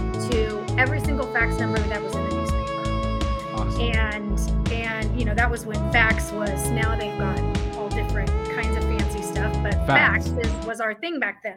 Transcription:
Already playing: C#3 E3 A3 E4 F#4
0.14 A2, closed hi-hat
0.32 A1, kick, snare, closed hi-hat
0.50 closed hi-hat
0.68 A1 G#4, closed hi-hat
0.86 A1, closed hi-hat
1.04 A2 A4, kick, closed hi-hat
1.22 closed hi-hat
1.40 A1
1.59 A2, closed hi-hat
1.76 E2, kick, snare, closed hi-hat
1.95 closed hi-hat
2.13 E2 C#5, closed hi-hat
2.31 E2, closed hi-hat
2.49 A1, kick, closed hi-hat
2.67 closed hi-hat
2.85 A1, closed hi-hat
3.03 A1, closed hi-hat
3.21 A1, kick, snare, closed hi-hat
3.39 closed hi-hat
3.57 A1, closed hi-hat
3.75 A1, closed hi-hat
3.94 C#2, kick, closed hi-hat
4.12 closed hi-hat
4.30 A1
4.48 A1, closed hi-hat
4.66 A2, kick, snare, closed hi-hat
4.84 closed hi-hat
5.02 A1, closed hi-hat
5.20 A1, closed hi-hat
5.38 C#2 G#3 E4, kick, closed hi-hat
5.56 closed hi-hat
5.74 C#2 E4, closed hi-hat
5.92 G#1, closed hi-hat
6.10 C#2, kick, snare, closed hi-hat
6.29 closed hi-hat
6.46 C#2 G#4, closed hi-hat
6.65 C#2, closed hi-hat
6.83 G#1, kick, closed hi-hat
7.01 closed hi-hat
7.19 C#2
7.37 G#1, closed hi-hat
7.55 G#1, kick, snare, closed hi-hat
7.73 closed hi-hat
7.91 G#1 G#4, closed hi-hat
8.09 G#1, closed hi-hat
8.27 C#2 F#3 A4, kick, closed hi-hat
8.45 closed hi-hat
8.63 C#2, closed hi-hat
8.81 C#2, closed hi-hat
8.99 C#2 G#4, kick, snare, closed hi-hat
9.18 closed hi-hat
9.35 C#2 G#4, closed hi-hat
9.53 C#2, closed hi-hat
9.72 E2 E4, kick, closed hi-hat
9.90 closed hi-hat
10.08 E2
10.25 E2, closed hi-hat
10.44 C#2 E4, kick, snare, closed hi-hat
10.62 closed hi-hat

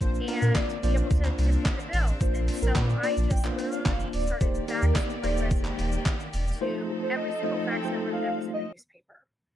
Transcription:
Already playing: A#3
0.00 A#1 A#3 C4 D4 F4 C5, kick, closed hi-hat, shaker
0.15 shaker
0.28 A#3 D4 F4 A#4, open hi-hat, shaker
0.42 A#2 A#4, shaker
0.55 D5, kick, snare, clap, closed hi-hat, shaker
0.69 shaker
0.83 A#1 A#3 D4 F4 C5 D5, open hi-hat, shaker
0.97 shaker
1.11 D2, kick, closed hi-hat, shaker
1.25 clap, shaker
1.38 C2, open hi-hat, shaker
1.52 shaker
1.65 kick, snare, clap, closed hi-hat, shaker
1.80 shaker
1.93 A1, open hi-hat, shaker
2.07 shaker
2.20 A#1 A#3 D4 F4 C5, kick, closed hi-hat, shaker
2.35 shaker
2.48 open hi-hat, shaker
2.62 A#1 A#4, shaker
2.75 A#2 D5, kick, snare, clap, closed hi-hat, shaker
2.90 shaker
3.03 A#3 D4 F4 D5, open hi-hat, shaker
3.17 A#1, shaker
3.31 A#1 G5, kick, closed hi-hat, shaker
3.44 A#3 D4 F4 C5, clap, shaker
3.59 open hi-hat, shaker
3.72 F5, shaker
3.85 F1 F5, kick, snare, clap, closed hi-hat, shaker
4.00 shaker
4.13 D1 D5, open hi-hat, shaker
4.27 shaker
4.41 D#1 D#3 A#3 D#4 G4 C5 D5, kick, closed hi-hat, shaker
4.55 shaker
4.68 A#3 D#4 G4 D5, open hi-hat, shaker
4.82 D#2 A#4, shaker
4.95 D5, kick, snare, clap, closed hi-hat, shaker
5.10 shaker
5.23 D#1 A#3 D#4 G4 C5 D5, open hi-hat, shaker
5.37 shaker
5.51 F1, kick, closed hi-hat, shaker
5.65 clap, shaker
5.79 D#1, open hi-hat, shaker
5.92 shaker
6.05 kick, snare, clap, closed hi-hat, shaker
6.20 shaker
6.33 E1, open hi-hat, shaker
6.47 shaker
6.61 F3 A3 C4 D#4 F4 A4 C5
7.03 C5
7.16 D#5
7.43 A3 D#4 F4 C5 D#5
7.71 G5
7.85 A3 D#4 F4 C5
8.13 F5
8.26 F5
8.54 D#5

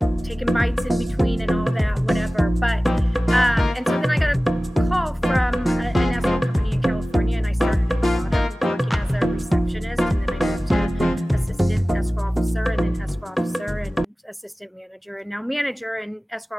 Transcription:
0.01 D#1 F3 A#3 D#4 F4, kick, shaker
0.18 shaker
0.31 shaker
0.47 F3 A#3 D#4 F4, cross-stick, high conga, shaker
0.60 kick, shaker
0.77 cross-stick, high conga, shaker
0.90 F3 A#3 D#4 F4, open hi-hat, shaker
1.06 G1, shaker
1.19 F1 F3 G#3 C4 F4, kick, low conga, shaker
1.38 shaker
1.49 F3 G#3 C4 F4, cross-stick, high conga, shaker
1.67 cross-stick, mid tom, shaker
1.79 F1, kick, low conga, shaker
1.96 mid tom, high conga, shaker
2.08 F1 F3 G#3 C4 F4, cross-stick, open hi-hat, low conga, shaker
2.27 shaker
2.38 A#1 F3 A#3 D#4 F4, kick, shaker
2.56 shaker
2.69 shaker
2.85 F3 G3 A#3 C4 D#4 F4 G4, cross-stick, high conga, shaker
2.97 kick, shaker
3.15 cross-stick, high conga, shaker
3.28 F3 A#3 D#4 F4, open hi-hat, shaker
3.44 G1, shaker
3.57 A#3 D#4 F4 A#4, kick, low conga, shaker
3.75 shaker
3.86 F3 G3 A#3 C4 D#4 F4 G4, cross-stick, high conga, shaker
4.04 cross-stick, mid tom, shaker
4.17 F1, kick, low conga, shaker
4.34 mid tom, high conga, shaker
4.46 D#1 F3 A#3 D#4 F4, cross-stick, low conga, shaker
4.64 shaker
4.76 D#1 F3 A#3 D#4 F4, kick, shaker
4.94 shaker
5.06 shaker
5.23 F3 A#3 D#4 F4, cross-stick, high conga, shaker
5.35 kick, shaker
5.53 cross-stick, high conga, shaker
5.65 D#3 F3 A#3 D#4 F4, open hi-hat, shaker
5.82 G1, shaker
5.95 F1 F3 G#3 C4 F4 G#4, kick, low conga, shaker
6.13 shaker
6.24 F3 G#3 C4 F4, cross-stick, high conga, shaker
6.42 cross-stick, mid tom, shaker
6.54 F1, kick, low conga, shaker
6.72 mid tom, high conga, shaker
6.84 F1 F3 G#3 C4 F4, cross-stick, low conga, shaker
7.02 shaker
7.14 A#1 F3 A#3 D#4 F4, kick, shaker
7.31 shaker
7.44 shaker
7.60 F3 G3 A#3 C4 D#4 F4 G4, cross-stick, high conga, shaker
7.73 kick, shaker
7.90 cross-stick, high conga, shaker
8.03 F3 A#3 D#4 F4, open hi-hat, shaker
8.19 G1, shaker
8.33 A#3 D#4 F4 A#4, kick, low conga, shaker
8.50 shaker
8.61 F3 G3 A#3 C4 D#4 F4 G4, cross-stick, high conga, shaker
8.79 cross-stick, mid tom, shaker
8.92 F1, kick, clap, low conga, shaker
9.09 mid tom, high conga, shaker
9.21 D#1 F3 A#3 D#4 F4, cross-stick, low conga, shaker
9.39 shaker
9.51 D#1 F3 A#3 D#4 F4, kick, shaker
9.69 shaker
9.81 shaker
9.98 F3 A#3 D#4 F4, cross-stick, high conga, shaker
10.10 kick, shaker
10.28 cross-stick, high conga, shaker
10.40 D#3 F3 A#3 D#4 F4, cross-stick, open hi-hat, shaker
10.57 G1, shaker
10.70 F1 F3 G#3 C4 F4 G#4, kick, high tom, low conga, shaker
10.88 shaker
11.00 F3 G#3 C4 F4, mid tom, high conga, shaker
11.17 mid tom, shaker
11.30 F1, kick, mid tom, low conga, shaker
11.47 high conga, shaker
11.59 F1 F3 G#3 C4 F4, floor tom, open hi-hat, low conga, shaker
11.77 floor tom, shaker
11.89 A#1 F3 A#3 D#4 F4, low conga, shaker
12.07 shaker
12.19 shaker
12.36 F3 A#3 D#4 F4, high conga, shaker
12.48 shaker
12.65 cross-stick, high conga, shaker
12.78 F3 A#3 D#4 F4, cross-stick, shaker
12.95 G1, shaker
13.08 low conga, shaker
13.26 high conga, shaker
13.37 F3 A#3 D#4 F4, cross-stick, high conga, shaker
13.55 cross-stick, shaker
13.67 F1, low conga, shaker
13.85 high conga, shaker
13.97 D#1 F3 A#3 D#4 F4, cross-stick, low conga, shaker

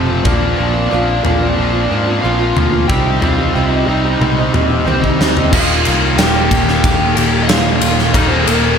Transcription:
Already playing: F1 F2 C3 F3 C4 C5
0.07 F3 A3 C4 F4
0.24 A#1 A#2 F3 A#3 C4 D4 F4 D5, kick, floor tom
0.57 A#1 A#2 F3 A#3 C4 F4
0.74 A#3 C4 F4
0.90 A#1 A#2 F3 A#3 C4
0.94 F4
1.23 A#1 A#2 F3 A#3 C4 F4 D5, floor tom
1.27 D4
1.40 A#3 C4 F4
1.57 A#1 A#2 F3 A#3
1.73 A#3 C4 F4
1.89 G#2 A#2 F3 A#3 C4 F4
2.06 A#3 C4 F4
2.22 A#1 A#2 F3 A#3 C4 F4 F5
2.39 A#3 C4 F4
2.57 D2 A#2 F3 A#3, floor tom, mid tom
2.72 A#3 C4 F4
2.87 C2 C3 G3 C4 D#4 G4 G5, kick
3.20 C2 C3 G3 C4 D#4 F4 G4 F5, floor tom
3.39 C4 D#4 G4
3.54 C2 C3 G3 C4 D#4 G4
3.72 D#5
3.87 C2 C3 G3 C4 D#4 G4 D#5
4.04 C4 D#4 G4
4.20 C2 C3 G3 C4, mid tom
4.38 C4 D#4 G4
4.54 A#2 C3 G3 C4 D#4 G4, floor tom
4.70 C4 D#4 G4
4.85 C2 C3 G3 C4 D#4 G4 C5, high tom
5.03 C4 D#4 G4 D#5, kick
5.19 D2 C3 G3 C4, snare
5.37 C4 D#4 G4, floor tom
5.52 D#1 D#2 A#2 D#3 G3 A#3 D#4 F4 F5, kick, crash
5.85 C2, ride
6.18 D#1 G4 G5, snare, ride
6.51 D#1, kick, ride
6.68 snare
6.83 D#1 G4 G5, kick, ride
7.15 D#1 G4 G5, ride
7.42 D#5
7.48 D#1 F4 F5, snare, ride
7.81 D#1, ride
7.99 snare
8.13 D#1 D#2 A#2 D#3 G3 A#3 D#4 D#5, kick, ride
8.28 C4 C5
8.44 D#1 A#3 A#4, ride

